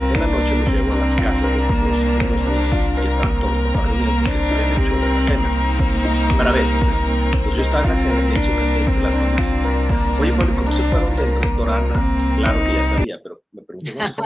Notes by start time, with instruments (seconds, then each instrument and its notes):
Already playing: sub bass C2, cello C4, string quartet C4 A#4, felt piano F4 A#4
0.15 felt piano A#3, cello D4, finger snap, kick
0.41 closed hi-hat
0.67 felt piano C4, cello C4, kick
0.73 string quartet D4
0.92 felt piano D4, closed hi-hat
1.18 felt piano F4, finger snap, kick
1.43 felt piano A#4, closed hi-hat
1.69 felt piano A#3, cello A#3, kick
1.95 closed hi-hat
2.20 felt piano C4, finger snap, kick
2.46 felt piano D4, cello D4, closed hi-hat
2.72 felt piano F4, kick
2.97 felt piano A#4, closed hi-hat
3.23 felt piano A#3, finger snap, kick
3.49 closed hi-hat
3.74 sub bass C2, felt piano A#3, cello A#3, kick
4.00 closed hi-hat
4.25 felt piano C4, cello D4, finger snap, kick
4.51 felt piano D#4, closed hi-hat
4.76 cello C4, felt piano G4, kick
5.02 felt piano A#4, closed hi-hat
5.22 string quartet D#4
5.27 felt piano A#3, finger snap, kick
5.53 cello A#3, closed hi-hat
5.79 felt piano C4, kick
6.05 felt piano D#4, closed hi-hat
6.30 felt piano G4, finger snap, kick
6.56 felt piano A#4, closed hi-hat
6.81 felt piano A#3, kick
7.07 closed hi-hat
7.33 felt piano C4, finger snap, kick
7.58 felt piano D#4, closed hi-hat
7.84 sub bass C2, cello C4, felt piano F4, kick
8.10 felt piano A#4, closed hi-hat
8.35 felt piano A#3, cello D4, finger snap, kick
8.61 closed hi-hat
8.83 felt piano C4, cello C4, string quartet D4, kick
9.12 felt piano D4, closed hi-hat
9.38 felt piano F4, finger snap, kick
9.64 felt piano A#4, closed hi-hat
9.89 felt piano A#3, cello A#3, kick
10.15 closed hi-hat
10.41 felt piano C4, finger snap, kick
10.67 felt piano D4, cello D4, closed hi-hat
10.92 felt piano F4, kick
11.17 felt piano A#4, closed hi-hat
11.43 felt piano A#3, finger snap, kick
11.69 closed hi-hat
11.94 sub bass C2, string quartet C3, felt piano A#3, cello C4, kick
12.20 closed hi-hat
12.45 felt piano C4, cello D#4, finger snap, kick
12.71 felt piano D#4, closed hi-hat
12.97 cello D4, felt piano G4, kick